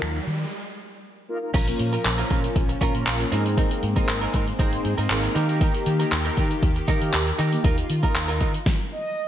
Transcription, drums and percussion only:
0.02 finger snap
1.54 kick, closed hi-hat, crash
1.68 closed hi-hat
1.79 closed hi-hat
1.93 closed hi-hat
2.05 clap, closed hi-hat
2.19 closed hi-hat
2.30 kick, closed hi-hat
2.44 closed hi-hat
2.56 kick, closed hi-hat
2.69 closed hi-hat
2.81 kick, closed hi-hat
2.95 closed hi-hat
3.07 clap, closed hi-hat
3.20 closed hi-hat
3.32 closed hi-hat
3.46 closed hi-hat
3.58 kick, closed hi-hat
3.71 closed hi-hat
3.83 closed hi-hat
3.96 kick, closed hi-hat
4.09 clap, closed hi-hat
4.22 closed hi-hat
4.34 kick, closed hi-hat
4.48 closed hi-hat
4.59 kick, closed hi-hat
4.73 closed hi-hat
4.85 closed hi-hat
4.98 closed hi-hat
5.10 clap, closed hi-hat
5.24 closed hi-hat
5.36 closed hi-hat
5.49 closed hi-hat
5.61 kick, closed hi-hat
5.74 closed hi-hat
5.86 closed hi-hat
6.00 closed hi-hat
6.12 clap, closed hi-hat
6.26 closed hi-hat
6.37 kick, closed hi-hat
6.51 closed hi-hat
6.63 kick, closed hi-hat
6.76 closed hi-hat
6.88 kick, closed hi-hat
7.02 closed hi-hat
7.14 clap, closed hi-hat
7.27 closed hi-hat
7.39 closed hi-hat
7.53 closed hi-hat
7.64 kick, closed hi-hat
7.78 closed hi-hat
7.90 closed hi-hat
8.03 kick, closed hi-hat
8.16 clap, closed hi-hat
8.29 closed hi-hat
8.41 kick, closed hi-hat
8.54 closed hi-hat
8.66 kick, snare

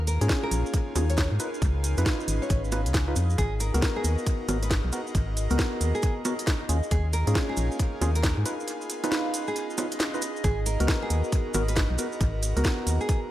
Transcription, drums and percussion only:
0.07 closed hi-hat, cabasa
0.21 closed hi-hat, cabasa
0.29 finger snap, kick, snare, cabasa
0.51 closed hi-hat, cabasa
0.66 cabasa
0.74 kick, closed hi-hat, cabasa
0.96 closed hi-hat, high bongo, cabasa
1.10 closed hi-hat, cabasa
1.17 kick, snare, closed hi-hat, cabasa
1.40 closed hi-hat, cabasa
1.54 cabasa
1.62 kick, closed hi-hat, cabasa
1.84 closed hi-hat, cabasa
1.97 closed hi-hat, cabasa
2.06 finger snap, kick, snare, cabasa
2.20 cabasa
2.28 closed hi-hat, cabasa
2.42 cabasa
2.50 kick, closed hi-hat, cabasa
2.64 cabasa
2.72 closed hi-hat, high bongo, cabasa
2.86 closed hi-hat, cabasa
2.94 kick, snare, closed hi-hat, cabasa
3.16 closed hi-hat, cabasa
3.30 cabasa
3.38 kick, closed hi-hat, cabasa
3.60 closed hi-hat, cabasa
3.74 closed hi-hat, cabasa
3.82 finger snap, kick, snare, cabasa
4.04 closed hi-hat, cabasa
4.18 cabasa
4.27 kick, closed hi-hat, cabasa
4.49 closed hi-hat, high bongo, cabasa
4.63 closed hi-hat, cabasa
4.71 kick, snare, closed hi-hat, cabasa
4.92 closed hi-hat, cabasa
5.07 cabasa
5.15 kick, closed hi-hat, cabasa
5.37 closed hi-hat, cabasa
5.50 closed hi-hat, cabasa
5.59 finger snap, kick, snare, cabasa
5.81 closed hi-hat, cabasa
5.95 cabasa
6.02 kick, closed hi-hat, cabasa
6.25 closed hi-hat, high bongo, cabasa
6.39 closed hi-hat, cabasa
6.47 kick, snare, closed hi-hat, cabasa
6.69 closed hi-hat, cabasa
6.83 cabasa
6.91 kick, closed hi-hat, cabasa
7.13 closed hi-hat, cabasa
7.27 closed hi-hat, cabasa
7.35 finger snap, kick, snare, cabasa
7.57 closed hi-hat, cabasa
7.72 cabasa
7.79 kick, closed hi-hat, cabasa
8.02 closed hi-hat, high bongo, cabasa
8.15 closed hi-hat, cabasa
8.23 kick, snare, closed hi-hat, cabasa
8.46 closed hi-hat, cabasa
8.60 cabasa
8.68 closed hi-hat, cabasa
8.81 cabasa
8.90 closed hi-hat, cabasa
9.04 closed hi-hat, high bongo, cabasa
9.12 finger snap, snare, cabasa
9.34 closed hi-hat, cabasa
9.47 cabasa
9.56 closed hi-hat, cabasa
9.70 cabasa
9.78 closed hi-hat, high bongo, cabasa
9.92 closed hi-hat, cabasa
10.00 snare, closed hi-hat, cabasa
10.14 cabasa
10.22 closed hi-hat, cabasa
10.36 cabasa
10.44 kick, closed hi-hat, cabasa
10.66 closed hi-hat, cabasa
10.80 closed hi-hat, cabasa
10.88 finger snap, kick, snare, cabasa
11.10 closed hi-hat, cabasa
11.24 cabasa
11.32 kick, closed hi-hat, cabasa
11.54 closed hi-hat, high bongo, cabasa
11.68 closed hi-hat, cabasa
11.76 kick, snare, closed hi-hat, cabasa
11.98 closed hi-hat, cabasa
12.12 cabasa
12.21 kick, closed hi-hat, cabasa
12.43 closed hi-hat, cabasa
12.57 closed hi-hat, cabasa
12.64 finger snap, kick, snare, cabasa
12.87 closed hi-hat, cabasa
13.01 cabasa
13.09 kick, closed hi-hat, cabasa

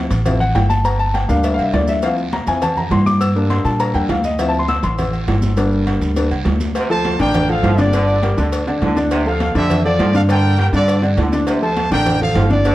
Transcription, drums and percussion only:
0.10 cowbell, high conga, short guiro, maracas
0.25 cowbell, high conga, low conga, low agogo, long guiro, maracas
0.41 high conga, low agogo, maracas
0.55 cowbell, high conga, low timbale, low agogo, short guiro, maracas
0.70 high conga, short guiro, maracas
0.85 cowbell, high conga, low agogo, long guiro, maracas
0.99 high conga, maracas
1.14 cowbell, high conga, low timbale, low agogo, short guiro, maracas
1.29 short guiro, maracas
1.44 cowbell, high conga, low agogo, long guiro, maracas
1.59 high conga, low agogo, maracas
1.73 cowbell, high conga, low timbale, low agogo, short guiro, maracas
1.87 high conga, short guiro, maracas
2.02 cowbell, high conga, low agogo, long guiro, maracas
2.18 high conga, maracas
2.32 cowbell, high conga, low timbale, low agogo, short guiro, maracas
2.47 cowbell, high conga, short guiro, maracas
2.62 cowbell, high conga, low conga, low agogo, long guiro, maracas
2.77 high conga, low conga, low agogo, maracas
2.91 cowbell, high conga, low timbale, low agogo, short guiro, maracas
3.06 high conga, short guiro, maracas
3.21 cowbell, high conga, low agogo, long guiro, maracas
3.36 high conga, maracas
3.50 cowbell, high conga, low timbale, low agogo, short guiro, maracas
3.65 high conga, short guiro, maracas
3.80 cowbell, high conga, low agogo, long guiro, maracas
3.94 high conga, low agogo, maracas
4.09 cowbell, high conga, low timbale, low agogo, short guiro, maracas
4.24 high conga, short guiro, maracas
4.39 cowbell, high conga, low agogo, long guiro, maracas
4.54 high conga, maracas
4.68 cowbell, high conga, low timbale, low agogo, short guiro, maracas
4.83 cowbell, short guiro, maracas
4.98 cowbell, high conga, low conga, low agogo, long guiro, maracas
5.13 high conga, low agogo, maracas
5.27 cowbell, high conga, low timbale, low agogo, short guiro, maracas
5.42 high conga, short guiro, maracas
5.57 cowbell, high conga, low agogo, long guiro, maracas
5.72 high conga, maracas
5.87 cowbell, high conga, low timbale, low agogo, short guiro, maracas
6.01 high conga, short guiro, maracas
6.16 cowbell, low agogo, long guiro, maracas
6.31 low agogo, maracas
6.46 cowbell, high conga, low timbale, low agogo, short guiro, maracas
6.60 high conga, short guiro, maracas
6.75 cowbell, high conga, low agogo, long guiro, maracas
6.90 high conga, maracas
7.05 cowbell, high conga, low timbale, low agogo, short guiro, maracas
7.19 cowbell, high conga, short guiro, maracas
7.34 cowbell, high conga, low conga, low agogo, long guiro, maracas
7.49 high conga, low agogo, maracas
7.64 cowbell, high conga, low timbale, low agogo, short guiro, maracas
7.78 high conga, short guiro, maracas
7.93 cowbell, low agogo, long guiro, maracas
8.08 high conga, maracas
8.22 cowbell, high conga, low timbale, low agogo, short guiro, maracas
8.37 short guiro, maracas
8.52 cowbell, high conga, low agogo, long guiro, maracas
8.67 high conga, low agogo, maracas
8.82 cowbell, high conga, low timbale, low agogo, short guiro, maracas
8.96 high conga, short guiro, maracas
9.11 cowbell, high conga, low agogo, long guiro, maracas
9.26 high conga, maracas
9.40 cowbell, high conga, low timbale, low agogo, short guiro, maracas
9.55 cowbell, high conga, short guiro, maracas
9.70 cowbell, high conga, low conga, low agogo, long guiro, maracas
9.85 high conga, low agogo, maracas
10.00 cowbell, high conga, low timbale, low agogo, short guiro, maracas
10.14 high conga, short guiro, maracas
10.29 cowbell, high conga, low agogo, long guiro, maracas
10.44 high conga, maracas
10.58 cowbell, high conga, low timbale, low agogo, short guiro, maracas
10.74 high conga, short guiro, maracas
10.88 cowbell, high conga, low agogo, long guiro, maracas
11.03 high conga, low agogo, maracas
11.18 cowbell, high conga, low timbale, low agogo, short guiro, maracas
11.32 high conga, short guiro, maracas
11.47 cowbell, high conga, low agogo, long guiro, maracas
11.62 high conga, maracas
11.76 cowbell, high conga, low timbale, low agogo, short guiro, maracas
11.91 cowbell, short guiro, maracas
12.06 cowbell, high conga, low conga, low agogo, long guiro, maracas
12.21 high conga, low conga, low agogo, maracas
12.35 cowbell, high conga, low timbale, low agogo, short guiro, maracas
12.50 high conga, short guiro, maracas
12.65 cowbell, high conga, low agogo, long guiro, maracas

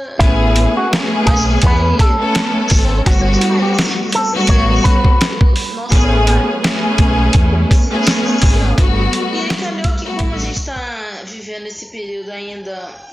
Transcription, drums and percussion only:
0.20 kick, closed hi-hat
0.56 closed hi-hat
0.93 snare, closed hi-hat
1.27 kick, closed hi-hat
1.62 kick, closed hi-hat
1.99 kick, closed hi-hat
2.35 snare, closed hi-hat
2.70 kick, open hi-hat
3.06 kick, closed hi-hat
3.41 closed hi-hat
3.79 snare, closed hi-hat
4.12 closed hi-hat
4.47 kick, closed hi-hat
4.85 kick, closed hi-hat
5.04 kick
5.21 snare, closed hi-hat
5.41 kick
5.56 open hi-hat
5.92 kick, closed hi-hat
6.27 closed hi-hat
6.64 snare, closed hi-hat
6.98 kick, closed hi-hat
7.33 kick, closed hi-hat
7.71 kick, closed hi-hat
8.07 snare, closed hi-hat
8.42 kick, open hi-hat
8.78 kick, closed hi-hat
9.13 closed hi-hat
9.50 snare, closed hi-hat
9.84 kick, closed hi-hat
10.19 kick, closed hi-hat
10.42 snare
10.57 kick, closed hi-hat
10.76 kick

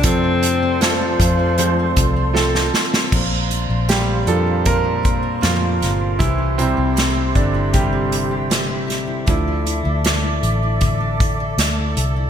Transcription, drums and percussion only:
0.03 kick, hi-hat pedal, open hi-hat
0.43 hi-hat pedal, open hi-hat
0.81 snare, hi-hat pedal, open hi-hat
1.20 kick, hi-hat pedal, open hi-hat
1.58 hi-hat pedal, open hi-hat
1.96 kick, hi-hat pedal, open hi-hat
2.36 snare
2.55 snare
2.74 snare
2.94 snare
3.12 kick, crash
3.51 closed hi-hat
3.89 snare, closed hi-hat
4.27 closed hi-hat
4.65 kick, closed hi-hat
5.05 kick, closed hi-hat
5.43 snare, closed hi-hat
5.82 snare, closed hi-hat
6.20 kick, closed hi-hat
6.59 closed hi-hat
6.97 snare, closed hi-hat
7.35 kick, closed hi-hat
7.74 kick, closed hi-hat
8.12 closed hi-hat
8.51 snare, closed hi-hat
8.90 snare, closed hi-hat
9.27 kick, closed hi-hat
9.67 closed hi-hat
10.04 snare, closed hi-hat
10.43 closed hi-hat
10.81 kick, closed hi-hat
11.20 kick, closed hi-hat
11.58 snare, closed hi-hat
11.97 closed hi-hat

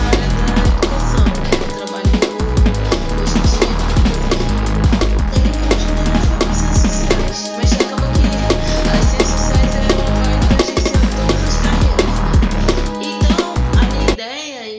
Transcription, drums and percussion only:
0.04 snare
0.13 snare, closed hi-hat
0.21 snare
0.30 closed hi-hat
0.39 closed hi-hat
0.47 snare, closed hi-hat
0.56 snare, closed hi-hat
0.65 kick, snare, closed hi-hat
0.83 snare, closed hi-hat
0.91 snare
1.00 closed hi-hat
1.09 closed hi-hat
1.17 kick, closed hi-hat
1.26 snare
1.35 closed hi-hat
1.43 snare
1.52 snare, closed hi-hat
1.61 snare
1.70 closed hi-hat
1.79 closed hi-hat
1.87 closed hi-hat
1.96 closed hi-hat
2.05 kick, snare, closed hi-hat, open hi-hat
2.13 snare
2.22 snare, closed hi-hat
2.31 closed hi-hat
2.39 kick, closed hi-hat
2.48 closed hi-hat
2.57 kick, closed hi-hat
2.66 snare
2.74 closed hi-hat
2.83 snare
2.91 snare, closed hi-hat
3.00 snare
3.09 closed hi-hat
3.18 closed hi-hat
3.26 snare, closed hi-hat
3.35 snare, closed hi-hat
3.43 kick, snare, closed hi-hat
3.52 snare, closed hi-hat
3.61 snare, closed hi-hat
3.70 snare
3.79 snare, closed hi-hat
3.88 snare, closed hi-hat
3.96 kick, snare, closed hi-hat
4.05 snare, closed hi-hat
4.14 closed hi-hat
4.23 snare
4.31 snare, closed hi-hat
4.40 snare
4.49 closed hi-hat
4.58 closed hi-hat
4.66 closed hi-hat
4.75 closed hi-hat
4.84 kick, snare, closed hi-hat, open hi-hat
4.92 snare
5.01 snare, closed hi-hat
5.10 closed hi-hat
5.19 kick, closed hi-hat
5.27 closed hi-hat
5.36 kick, closed hi-hat
5.45 snare
5.54 closed hi-hat
5.62 snare
5.71 snare, closed hi-hat
5.80 snare
5.88 closed hi-hat
5.97 closed hi-hat
6.06 snare, closed hi-hat
6.15 snare, closed hi-hat
6.23 kick, snare, closed hi-hat
6.41 snare, closed hi-hat
6.49 snare
6.58 closed hi-hat
6.66 closed hi-hat
6.75 kick, closed hi-hat
6.84 snare
6.93 closed hi-hat
7.02 snare
7.10 snare, closed hi-hat
7.19 snare
7.28 closed hi-hat
7.37 closed hi-hat
7.45 closed hi-hat
7.54 closed hi-hat
7.63 kick, snare, closed hi-hat, open hi-hat
7.72 snare
7.80 snare, closed hi-hat
7.89 closed hi-hat
7.98 kick, closed hi-hat
8.06 closed hi-hat
8.15 kick, closed hi-hat
8.24 snare
8.33 closed hi-hat
8.41 snare
8.50 snare, closed hi-hat
8.58 snare
8.67 snare, closed hi-hat
8.76 snare, closed hi-hat
8.85 snare, closed hi-hat
8.94 snare, closed hi-hat
9.02 kick, snare, closed hi-hat
9.19 snare, closed hi-hat
9.28 snare
9.37 closed hi-hat
9.46 closed hi-hat
9.55 kick, closed hi-hat
9.63 snare, closed hi-hat
9.71 closed hi-hat
9.80 snare
9.89 snare, closed hi-hat
9.98 snare
10.07 closed hi-hat
10.16 closed hi-hat
10.24 closed hi-hat
10.33 closed hi-hat
10.41 kick, snare, closed hi-hat
10.50 kick, snare
10.59 snare, closed hi-hat
10.68 snare, closed hi-hat
10.76 kick, snare, closed hi-hat
10.85 snare
10.94 kick, closed hi-hat, crash
11.03 snare
11.11 closed hi-hat
11.20 snare
11.29 snare, closed hi-hat
11.38 snare
11.46 closed hi-hat
11.55 closed hi-hat
11.63 snare, closed hi-hat
11.73 snare, closed hi-hat
11.81 kick, snare, closed hi-hat
11.99 snare, closed hi-hat
12.07 snare
12.16 closed hi-hat, open hi-hat
12.25 closed hi-hat
12.33 kick, closed hi-hat
12.42 snare
12.51 closed hi-hat
12.59 snare
12.68 snare, closed hi-hat
12.77 snare
12.86 closed hi-hat
12.95 closed hi-hat
13.03 closed hi-hat
13.12 closed hi-hat
13.21 kick, snare, closed hi-hat, open hi-hat
13.30 snare
13.38 snare, closed hi-hat
13.47 closed hi-hat
13.56 kick, closed hi-hat, open hi-hat
13.65 closed hi-hat
13.73 kick, closed hi-hat
13.82 snare
13.90 closed hi-hat
13.99 snare
14.08 snare, closed hi-hat

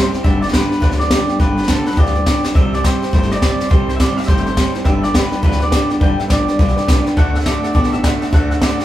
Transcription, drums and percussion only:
0.14 snare
0.25 kick, snare
0.42 snare
0.48 snare
0.53 kick, snare, hi-hat pedal
0.72 snare
0.82 kick, snare
0.91 snare
1.00 snare
1.11 kick, snare, hi-hat pedal
1.29 snare
1.40 kick, snare
1.58 snare
1.63 snare
1.68 kick, snare, hi-hat pedal
1.86 snare
1.92 snare
1.97 kick, snare
2.06 snare
2.15 snare
2.26 kick, snare, hi-hat pedal
2.44 snare
2.55 kick, snare
2.74 snare
2.84 kick, snare, hi-hat pedal
3.02 snare
3.13 kick, snare
3.22 snare
3.31 snare
3.42 kick, snare, hi-hat pedal
3.60 snare
3.71 kick, snare
3.89 snare
4.00 kick, snare, hi-hat pedal
4.17 snare
4.23 snare
4.28 kick, snare
4.37 snare
4.46 snare
4.57 kick, snare, hi-hat pedal
4.75 snare
4.85 kick, snare
5.03 snare
5.14 kick, snare, hi-hat pedal
5.32 snare
5.43 kick, snare
5.52 snare
5.61 snare
5.72 kick, snare, hi-hat pedal
5.90 snare
6.01 kick, snare
6.20 snare
6.30 kick, snare, hi-hat pedal
6.48 snare
6.59 kick, snare
6.68 snare
6.77 snare
6.88 kick, snare, hi-hat pedal
7.06 snare
7.17 kick, snare
7.35 snare
7.40 snare
7.46 kick, snare, hi-hat pedal
7.64 snare
7.75 kick, snare
7.84 snare
7.93 snare
8.04 kick, snare, hi-hat pedal
8.22 snare
8.32 kick, snare
8.51 snare
8.62 kick, snare, hi-hat pedal
8.80 snare

